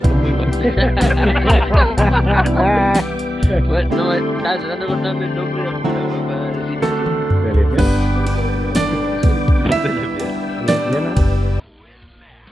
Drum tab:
CC |----------------|----------------|x---------------|
RD |----------------|----------------|x-x-x-x-x-x-xxx-|
HH |x-x-x-x-x-x-xxx-|----------------|----------------|
SD |----o-------o---|------------o---|----o-------o---|
T1 |----------------|-------------o--|----------------|
T2 |----------------|--------------o-|----------------|
FT |----------------|---------------o|----------------|
BD |o-----oo------o-|----------------|o-----oo------o-|